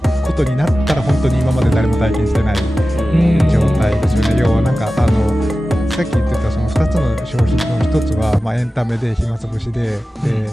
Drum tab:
HH |x-----x-----x-----x-----x-----------x--x--o-----|x-----x-----x-----x-----x-----x-----x-----------|x-----x-x-x-x-----x-x-x-x-x-x-------x--x--o-----|x-----x-----x-----x-----x-----x-----x-----------|
CP |------------------------x-----------------------|------------------------x-----------------------|------------------------x-----------------------|------------------------x-----------------------|
SD |------------r-----------------------------------|------------r-----------------------------------|---------------r--------------------------------|------------r-----------------------------------|
BD |o-----------------o-----------o--------------o--|o-----------------o-----------o-----------------|o-----------------o-----------o--------------o--|o-----------------o-----------o-----------------|

HH |x-----x-----x-----x-----x-----------x--x--o-----|
CP |------------------------x-----------------------|
SD |------------r-----------------------------------|
BD |o-----------------o-----------o--------------o--|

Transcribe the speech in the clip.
ことになったら本当に今まで誰も体験してないうん。状態ですよね、要はなんかあの さっき言ってたその2つの商品の1つは、まあ、エンタメで暇つぶしでで、